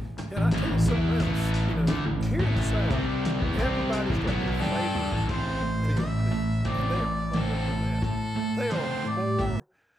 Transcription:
0.18 muted overdriven electric guitar stroke, muted fingered electric bass stroke, closed hi-hat
0.37 fingered electric bass A1, overdriven electric guitar A2 E3
0.51 fingered electric bass A1, overdriven electric guitar A2 E3, snare, closed hi-hat
0.70 fingered electric bass A1, overdriven electric guitar A2 E3
0.86 fingered electric bass E2, overdriven electric guitar E3 B3 E4, kick, closed hi-hat
1.20 fingered electric bass A1, overdriven electric guitar A2 E3 A3, kick, closed hi-hat
1.54 closed hi-hat
1.71 fingered electric bass A1, overdriven electric guitar A2 E3
1.87 fingered electric bass D2, overdriven electric guitar D3 A3, snare, closed hi-hat
2.06 fingered electric bass A1, overdriven electric guitar A2 E3
2.23 closed hi-hat
2.39 fingered electric bass A1, overdriven electric guitar A2 E3 A3, kick, snare
2.56 kick, closed hi-hat
2.90 fingered electric bass C2, overdriven electric guitar C3 G3 C4, kick, closed hi-hat
3.25 snare, closed hi-hat
3.42 fingered electric bass E2, overdriven electric guitar E3 B3, kick
3.59 fingered electric bass C2, overdriven electric guitar C3 G3 C4, kick, closed hi-hat
3.77 snare
3.93 closed hi-hat
4.10 fingered electric bass A1, overdriven electric guitar A2 E3, kick
4.27 fingered electric bass B1, overdriven electric guitar B2 F#3 B3, kick, closed hi-hat
4.46 snare
4.60 fingered electric bass G2, overdriven electric guitar G3 D4 G4, harmonica A4, snare
4.95 mid tom
5.12 fingered electric bass A1, overdriven electric guitar A2 E3, floor tom
5.29 fingered electric bass A1, overdriven electric guitar A2 A3 C4, harmonica C5, kick, closed hi-hat
5.62 overdriven electric guitar A2 A3
5.97 overdriven electric guitar A2 A3, harmonica E5, snare, closed hi-hat
6.31 overdriven electric guitar A2 A3
6.65 fingered electric bass A1, overdriven electric guitar A2 A3 C4, harmonica D5, kick, closed hi-hat
6.99 overdriven electric guitar A2 A3
7.33 overdriven electric guitar A2 A3 C4, snare, closed hi-hat
7.38 harmonica A4
7.68 overdriven electric guitar A2 A3
8.02 overdriven electric guitar A2 A3, fingered electric bass A2, harmonica A4, kick, closed hi-hat
8.36 overdriven electric guitar A2 A3
8.70 overdriven electric guitar A2 A3 C4, harmonica C5, snare, closed hi-hat
9.04 overdriven electric guitar A2 A3
9.09 harmonica D5
9.38 fingered electric bass G1, overdriven electric guitar A2 A3, harmonica E5, kick, closed hi-hat

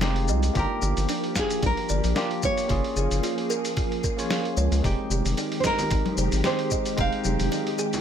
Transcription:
Already playing: analog synth bass F1, string machine D#3 G#3 F4, tine electric piano C4 D#4 G5
0.00 tine electric piano G#3 C4 D#4 G4, kalimba D#4, snare, open hi-hat, shaker
0.16 open hi-hat
0.28 analog synth bass C2, kalimba D#5, shaker
0.43 open hi-hat, shaker
0.54 analog synth bass G1, string machine F3 A#3 G4, tine electric piano A#3 D4 F4 G4, kalimba D4, kick, open hi-hat, shaker
0.59 nylon-string guitar A#4
0.82 analog synth bass G1, kalimba G4, shaker
0.97 analog synth bass G1, open hi-hat, shaker
1.09 kalimba D4, open hi-hat, shaker
1.24 open hi-hat
1.36 nylon-string guitar G#4, kalimba F5, kick, snare, shaker
1.50 open hi-hat, shaker
1.63 analog synth bass A#1, kalimba D4, nylon-string guitar A#4, kick, open hi-hat, shaker
1.77 open hi-hat
1.89 analog synth bass G1, kalimba D5, shaker
2.04 analog synth bass A#1, open hi-hat, shaker
2.16 tine electric piano A#3 D4 F4 G4, kalimba D4, snare, open hi-hat, shaker
2.31 open hi-hat
2.43 nylon-string guitar C#5, kalimba F5, kick, shaker
2.57 open hi-hat, shaker
2.68 analog synth bass F#1, string machine F3 G#4, tine electric piano A#3 C#4 F4 G#4, kalimba F4, kick, open hi-hat, shaker
2.84 open hi-hat
2.97 analog synth bass F#1, kalimba G#4, shaker
3.11 analog synth bass F#1, open hi-hat, shaker
3.23 kalimba F4, open hi-hat, shaker
3.38 open hi-hat
3.50 kalimba A#4, shaker
3.65 open hi-hat, shaker
3.77 kalimba F4, kick, open hi-hat, shaker
3.92 open hi-hat
4.04 kalimba A#4, kick, shaker
4.17 tine electric piano A#3 C#4 F4 C#5, open hi-hat, shaker
4.31 kalimba F5, snare, open hi-hat, shaker
4.45 open hi-hat
4.57 analog synth bass C#2, kalimba C#5, shaker
4.72 analog synth bass C#2, open hi-hat, shaker
4.82 analog synth bass F1, string machine D#3 G#3 G4, tine electric piano G#3 C4 D#4 G4, kalimba D#4, nylon-string guitar G4, kick, open hi-hat, shaker
5.10 analog synth bass F1, kalimba G4, shaker
5.25 analog synth bass F1, open hi-hat, shaker
5.37 kalimba D#4, open hi-hat, shaker
5.52 open hi-hat
5.60 nylon-string guitar C5, snare, shaker
5.65 nylon-string guitar A#4, kalimba D#5, kick
5.79 open hi-hat, low conga, shaker
5.91 analog synth bass G#1, kalimba D#4, kick, open hi-hat, shaker
6.06 open hi-hat, high conga
6.18 analog synth bass F1, kalimba C5, shaker
6.32 analog synth bass G#1, open hi-hat, shaker
6.44 tine electric piano G#3 C4 D#4 G4, kalimba D#4, nylon-string guitar C5, snare, open hi-hat, shaker
6.59 open hi-hat
6.71 kalimba D#5, kick, shaker
6.86 open hi-hat, shaker
6.97 analog synth bass F1, tine electric piano G#3 C4 D#4 G5, kalimba D#4, nylon-string guitar F5, kick, open hi-hat, shaker
7.12 open hi-hat
7.24 analog synth bass F1, kalimba G4, high conga, shaker
7.40 analog synth bass F1, open hi-hat, high conga, shaker
7.52 kalimba D#4, open hi-hat, shaker
7.67 open hi-hat
7.79 kalimba G#4, shaker
7.93 open hi-hat, low conga, shaker

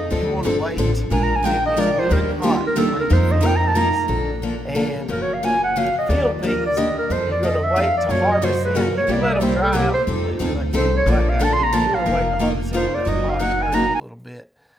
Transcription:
0.11 upright bass D2, steel-string acoustic guitar D3 F3 C4 D4 A4
0.44 upright bass G1, steel-string acoustic guitar D3 F3 C4 D4 A4
0.77 upright bass A1, steel-string acoustic guitar D3 F3 C4 D4 A4
1.11 upright bass A#1, steel-string acoustic guitar F3 G#3 D4 F4 A#4, clarinet G#5
1.23 clarinet A#5
1.36 clarinet G#5
1.45 steel-string acoustic guitar F3 G#3 D4 F4 A#4, clarinet G5
1.66 clarinet D#5
1.77 steel-string acoustic guitar F3 G#3 D4 F4 A#4, clarinet D5
1.99 clarinet C5
2.11 upright bass D#2, steel-string acoustic guitar D#3 G3 A#3 D4 G4, clarinet A#4
2.33 clarinet D4
2.43 steel-string acoustic guitar D#3 G3 A#3 D4 G4, clarinet F4
2.67 clarinet A#4
2.76 steel-string acoustic guitar D#3 G3 A#3 D4 G4, clarinet A4
3.00 clarinet A#4
3.10 upright bass F2, steel-string acoustic guitar F3 A#3 D#4 F4 A#4, clarinet C5
3.31 clarinet D#5
3.42 steel-string acoustic guitar F3 A#3 D#4 F4 A#4, clarinet G5
3.56 clarinet A#5
3.68 clarinet A5
3.75 steel-string acoustic guitar F3 A#3 D#4 F4 A#4, clarinet A#5
4.08 upright bass A#1, steel-string acoustic guitar D3 F3 A#3 D4 A4
4.42 steel-string acoustic guitar D3 F3 A#3 D4 A4
4.75 steel-string acoustic guitar D3 F3 A#3 D4 A4
5.08 upright bass F#1, steel-string acoustic guitar C#3 F3 A#3 C#4 F#4, clarinet A#4
5.22 clarinet C#5
5.34 clarinet F5
5.43 steel-string acoustic guitar C#3 F3 A#3 C#4 F#4, clarinet G#5
5.64 clarinet F#5
5.76 steel-string acoustic guitar C#3 F3 A#3 C#4 F#4, clarinet F5
5.98 clarinet D#5
6.09 upright bass D#2, steel-string acoustic guitar D#3 G3 A#3 D4 G4, clarinet D5
6.33 clarinet F4
6.43 steel-string acoustic guitar D#3 G3 A#3 D4 G4, clarinet A#4
6.66 clarinet D5
6.77 steel-string acoustic guitar D#3 G3 A#3 D4 G4, clarinet D#5
6.98 clarinet A#4
7.10 upright bass F2, steel-string acoustic guitar F3 C4 D#4 A4, clarinet C5
7.31 clarinet D5
7.43 steel-string acoustic guitar F3 C4 D#4 A4, clarinet D#5
7.64 clarinet E5
7.76 steel-string acoustic guitar F3 C4 D#4 A4
7.80 clarinet F5
7.97 clarinet D5
8.09 upright bass F#2, steel-string acoustic guitar C#3 F3 F#3 A#3 C#4 F4 F#4 A#4, clarinet C#5
8.31 clarinet D#5
8.42 steel-string acoustic guitar C#3 F3 F#3 A#3 C#4 F4 F#4 A#4, clarinet C5
8.65 clarinet B4
8.75 steel-string acoustic guitar C#3 F3 F#3 A#3 C#4 F4 F#4 A#4, clarinet A#4
8.97 clarinet C#5
9.08 upright bass C2, steel-string acoustic guitar C3 G3 A#3 E4 G4, clarinet D5
9.22 clarinet E5
9.33 clarinet D5
9.41 steel-string acoustic guitar C3 G3 A#3 E4 G4, clarinet C5
9.62 clarinet A4
9.74 steel-string acoustic guitar C3 G3 A#3 E4 G4, clarinet G4
9.94 clarinet C5
10.07 upright bass F2, steel-string acoustic guitar F3 C4 D#4 A4
10.39 upright bass D2, steel-string acoustic guitar F3 C4 D#4 A4
10.73 upright bass C2, steel-string acoustic guitar F3 C4 D#4 A4, clarinet C5
10.97 clarinet C#5
11.06 upright bass A#1, steel-string acoustic guitar D3 F3 A#3 D4 A4, clarinet D5
11.29 clarinet F5
11.39 steel-string acoustic guitar D3 F3 A#3 D4 A4
11.44 clarinet A5
11.53 clarinet C6
11.64 clarinet A#5
11.73 steel-string acoustic guitar D3 F3 A#3 D4 A4, clarinet A5
11.95 clarinet F5
12.06 upright bass F1, steel-string acoustic guitar F3 A#3 D#4 F4 A#4
12.40 steel-string acoustic guitar F3 A#3 D#4 F4 A#4
12.74 steel-string acoustic guitar F3 A#3 D#4 F4 A#4, clarinet C5
12.95 clarinet D5
13.05 upright bass F#1, steel-string acoustic guitar F#3 A#3 C#4 D#4 F#4 A#4, clarinet D#5
13.30 clarinet F5
13.39 steel-string acoustic guitar F#3 A#3 C#4 D#4 F#4 A#4, clarinet F#5
13.62 clarinet G#5
13.72 steel-string acoustic guitar F#3 A#3 C#4 D#4 F#4 A#4, clarinet A#5
13.95 clarinet G#5

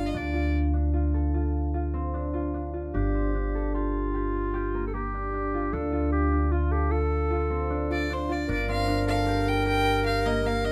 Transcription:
Already playing: upright bass G1, harp A#3 C4 D4 F4 G4
0.06 violin D#5
0.14 upright bass D2, harp D4, violin D5
0.34 harp F4
0.73 harp D4
0.94 harp F4
1.14 harp A4
1.34 harp F4
1.74 harp F4
1.94 harp C4
2.14 harp D4
2.34 harp F4
2.54 harp D4
2.74 harp F4
2.94 upright bass G1, harp D4, clarinet G4
3.14 harp C4
3.34 harp D4
3.55 harp A4
3.74 clarinet F4, harp G4
4.14 harp G4
4.54 harp G4
4.74 harp A#3
4.87 clarinet A4
4.94 harp A#3, clarinet G4
5.14 harp D4
5.33 harp D4
5.54 harp F4
5.73 upright bass D2, harp D4, clarinet A4
5.92 harp F4
6.12 clarinet G4
6.32 harp D4
6.52 harp F4, clarinet F4
6.71 clarinet G4, harp A4
6.91 harp F4, clarinet A4
7.30 harp F4
7.50 harp C4
7.70 harp D4
7.90 harp F4, violin D5
8.10 harp D4, violin C5
8.29 harp F4, violin D5
8.48 upright bass G1, harp D4, clarinet A#4, violin D5
8.68 harp C4, violin F5
8.88 harp D4
9.07 harp A4, violin F5
9.26 harp G4
9.48 violin G5
9.66 harp G4, violin G5
10.05 harp G4, violin F5
10.25 harp A#3, violin D#5
10.45 harp A#3, violin F5
10.64 harp D4, violin D#5

